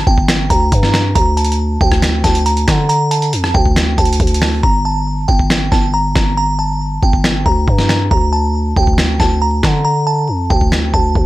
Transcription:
0.07 G1 G5, kick
0.18 kick
0.28 finger snap, snare, closed hi-hat
0.50 D2 A#5, kick, closed hi-hat
0.72 G2, kick, closed hi-hat
0.83 snare
0.94 finger snap, snare
1.15 D2 A#5, kick, closed hi-hat
1.37 A5, closed hi-hat
1.44 closed hi-hat
1.52 closed hi-hat
1.81 D2 G5, kick
1.92 kick, cross-stick
2.02 finger snap, snare, closed hi-hat
2.24 D2 A5, kick, snare, closed hi-hat
2.35 closed hi-hat
2.46 A#5, closed hi-hat
2.57 closed hi-hat
2.68 D3, finger snap, kick, snare, closed hi-hat
2.89 A#5, closed hi-hat
3.11 A5, closed hi-hat
3.22 closed hi-hat
3.33 F2, closed hi-hat
3.44 cross-stick
3.54 D2 G5, kick
3.66 kick
3.76 finger snap, snare, closed hi-hat
3.98 D2 A5, kick, closed hi-hat
4.05 closed hi-hat
4.13 closed hi-hat
4.20 D2, kick, closed hi-hat
4.27 closed hi-hat
4.34 closed hi-hat
4.42 finger snap, snare, open hi-hat
4.63 G1 A#5, kick
4.85 A5
5.28 G1 G5, kick
5.39 kick
5.50 finger snap, snare
5.72 G1 A5, kick, snare
5.94 A#5
6.16 G1, finger snap, kick, snare
6.37 A#5
6.59 A5
7.03 G1 G5, kick
7.13 kick
7.24 finger snap, snare
7.46 D2 A#5, kick
7.68 G2, kick
7.78 snare
7.89 finger snap, snare
8.11 D2 A#5, kick
8.33 A5
8.76 D2 G5, kick
8.87 kick
8.98 finger snap, snare
9.20 D2 A5, kick, snare
9.42 A#5
9.63 D3, finger snap, kick, snare
9.85 A#5
10.07 A5
10.29 F2
10.50 D2 G5, kick
10.61 kick
10.72 finger snap, snare
10.94 D2 A5, kick
11.15 D2, kick

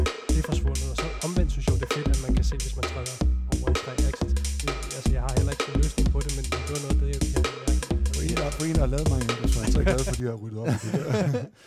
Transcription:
0.06 snare
0.29 B1, open hi-hat
0.44 cross-stick
0.52 C#2, kick
0.67 cross-stick
0.75 open hi-hat
0.90 G#1
0.98 snare
1.22 open hi-hat
1.36 F#1, kick
1.68 F#2, kick, open hi-hat
1.83 cross-stick
1.91 snare
2.06 A1, kick
2.14 open hi-hat
2.29 G#1
2.37 kick
2.52 cross-stick
2.60 open hi-hat
2.75 D#2
2.83 snare
3.06 open hi-hat
3.21 B1, kick
3.52 B1, kick, open hi-hat
3.67 D2, cross-stick
3.75 snare
3.98 B1, open hi-hat
4.13 cross-stick
4.21 C#2, kick
4.37 cross-stick, closed hi-hat
4.45 open hi-hat
4.60 G#1, closed hi-hat
4.68 snare
4.83 closed hi-hat
4.91 open hi-hat
5.06 F#1, kick, closed hi-hat
5.29 closed hi-hat
5.37 F#2, kick, open hi-hat
5.52 cross-stick, closed hi-hat
5.60 snare
5.75 A1, kick
5.83 open hi-hat
5.98 G#1, closed hi-hat
6.06 kick
6.21 cross-stick, closed hi-hat
6.29 open hi-hat
6.44 D#2, closed hi-hat
6.52 snare
6.67 closed hi-hat
6.75 open hi-hat
6.90 B1, kick, closed hi-hat
7.13 closed hi-hat
7.21 B1, kick, open hi-hat
7.36 D2, cross-stick, closed hi-hat
7.44 snare
7.67 B1, open hi-hat
7.83 cross-stick, closed hi-hat
7.91 C#2, kick
8.06 cross-stick, closed hi-hat
8.14 open hi-hat
8.29 G#1, closed hi-hat
8.37 snare
8.52 closed hi-hat
8.60 open hi-hat
8.75 F#1, kick, closed hi-hat
8.98 closed hi-hat
9.06 F#2, kick, open hi-hat
9.21 cross-stick, closed hi-hat
9.29 snare
9.44 A1, kick
9.52 open hi-hat
9.67 G#1, closed hi-hat
9.75 kick
9.90 cross-stick, closed hi-hat
9.98 open hi-hat
10.13 D#2, closed hi-hat

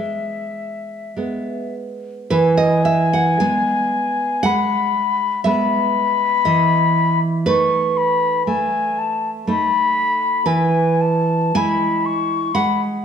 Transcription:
Already playing: G#3 E5
1.17 G#3 B3
2.30 E3 B4 G#5
2.57 D#5
2.85 E5
3.13 F#5
3.40 G#3 B3 G#5
4.43 G#3 F#5 B5
5.44 G#3 B3 E5 B5
6.45 E3 D#5
7.46 A3 D#4 B4 C#6
7.97 B5
8.47 A3 G#5
8.98 A5
9.47 A3 D#4 B5
10.46 E3 B4 G#5
11.01 A5
11.55 G#3 E4 G#5 B5
12.06 C#6
12.54 G#3 F#5 B5

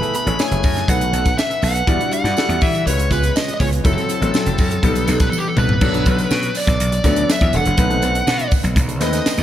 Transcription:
Already playing: A3 E4 G#4 B4 B5
0.02 B3 E4 A4, closed hi-hat
0.14 B3 E4 A4 B5, closed hi-hat, tambourine
0.26 A1 A3 E4 G#4 C#5, muted clean electric guitar stroke, closed hi-hat
0.38 A3 E4 G#4 C#5 G#5, muted clean electric guitar stroke, snare, tambourine
0.51 F#1, muted clean electric guitar stroke, closed hi-hat
0.63 F#2, kick, open hi-hat, tambourine
0.76 muted clean electric guitar stroke, snare, closed hi-hat
0.88 B1 A3 D#4 F#4 B4 F#5, kick, closed hi-hat, tambourine
1.01 muted clean electric guitar stroke, closed hi-hat
1.13 B1 B3 D#4 A4, closed hi-hat, tambourine
1.25 muted clean electric guitar stroke, kick, snare, closed hi-hat, tambourine
1.38 E5, snare, tambourine
1.50 muted clean electric guitar stroke, closed hi-hat
1.62 B1 B3 D#4 A4 F#5, open hi-hat, tambourine
1.75 muted clean electric guitar stroke, closed hi-hat
1.87 E2 G3 E4 F#4 D5, muted clean electric guitar stroke, kick, closed hi-hat, tambourine
2.00 G3 D4 F#4, closed hi-hat
2.11 G3 D4 F#4 F#5, closed hi-hat, tambourine
2.24 G2 G3 E4 F#4 D5, muted clean electric guitar stroke, snare, closed hi-hat, tambourine
2.36 G3 E4 F#4 A4, muted clean electric guitar stroke, snare, tambourine
2.49 E2, muted clean electric guitar stroke, closed hi-hat
2.61 E3 E5, kick, open hi-hat, tambourine
2.74 muted clean electric guitar stroke, closed hi-hat
2.86 C#2 G#3 C#4 F4 B4 C#5, closed hi-hat, tambourine
2.98 muted clean electric guitar stroke, closed hi-hat, tambourine
3.11 C#2 B3 F4 G#4 B4, kick, closed hi-hat, tambourine
3.23 muted clean electric guitar stroke, closed hi-hat, tambourine
3.36 D#5, snare, tambourine
3.48 muted clean electric guitar stroke, closed hi-hat
3.54 D#5
3.60 C#2 B3 F4 G#4 C#5, kick, open hi-hat, tambourine
3.73 muted clean electric guitar stroke, closed hi-hat
3.85 F#1 F#3 C4 E4 A4, muted clean electric guitar stroke, kick, closed hi-hat, tambourine
3.97 C4 E4 A4, closed hi-hat
4.09 C4 E4 A4, closed hi-hat, tambourine
4.21 A1 F#3 C4 E4 A4, muted clean electric guitar stroke, closed hi-hat, tambourine
4.34 F#3 C4 E4 A4, muted clean electric guitar stroke, snare, tambourine
4.46 F#1, muted clean electric guitar stroke, closed hi-hat
4.58 F#2, kick, open hi-hat, tambourine
4.71 muted clean electric guitar stroke, closed hi-hat
4.83 B1 G3 B3 D#4 A4, kick, closed hi-hat, tambourine
4.96 muted clean electric guitar stroke, closed hi-hat, tambourine
5.08 B1 B3 D#4 A4, snare, closed hi-hat, tambourine
5.20 B4, muted clean electric guitar stroke, kick, snare, closed hi-hat, tambourine
5.30 A4, high tom, tambourine
5.39 G4
5.44 A4, muted clean electric guitar stroke
5.56 C2 B3 D#4 A4 B4, mid tom, tambourine
5.69 muted clean electric guitar stroke, floor tom
5.81 B1 F#3 B3 D4 A4, muted clean electric guitar stroke, kick, crash, tambourine
5.93 D4 F#4 A4, closed hi-hat
6.05 B1 D4 F#4 A4, kick, closed hi-hat, tambourine
6.18 muted clean electric guitar stroke, closed hi-hat, tambourine
6.30 B2, muted clean electric guitar stroke, snare, tambourine
6.43 muted clean electric guitar stroke, closed hi-hat
6.55 D5, open hi-hat, tambourine
6.67 B1, muted clean electric guitar stroke, kick, snare, closed hi-hat, tambourine
6.80 B1, closed hi-hat, tambourine
6.92 muted clean electric guitar stroke, closed hi-hat, tambourine
7.04 D2 F#3 B3 D4 F#4 A4, kick, snare, closed hi-hat, tambourine
7.16 muted clean electric guitar stroke, closed hi-hat, tambourine
7.30 E5, snare, tambourine
7.41 E2, muted clean electric guitar stroke, kick, closed hi-hat
7.53 E1 D4 F#4 A4 F#5, closed hi-hat, tambourine
7.65 F#1, muted clean electric guitar stroke, closed hi-hat
7.77 B1 A3 C4 D#4 B4, muted clean electric guitar stroke, kick, closed hi-hat, tambourine
7.90 C4 D#4 A4, closed hi-hat
8.02 B1 C4 D#4 A4, closed hi-hat, tambourine
8.15 muted clean electric guitar stroke, closed hi-hat
8.27 B2, muted clean electric guitar stroke, snare, tambourine
8.39 muted clean electric guitar stroke, closed hi-hat
8.51 kick, open hi-hat, tambourine
8.64 B1, muted clean electric guitar stroke, closed hi-hat, tambourine
8.76 B1, kick, closed hi-hat, tambourine
8.89 muted clean electric guitar stroke, closed hi-hat, tambourine
9.00 D#2 A3 C4 D#4 A4 B4 D#5, snare, closed hi-hat, tambourine
9.13 muted clean electric guitar stroke, snare, closed hi-hat, tambourine
9.26 snare, tambourine
9.38 E2, muted clean electric guitar stroke, closed hi-hat

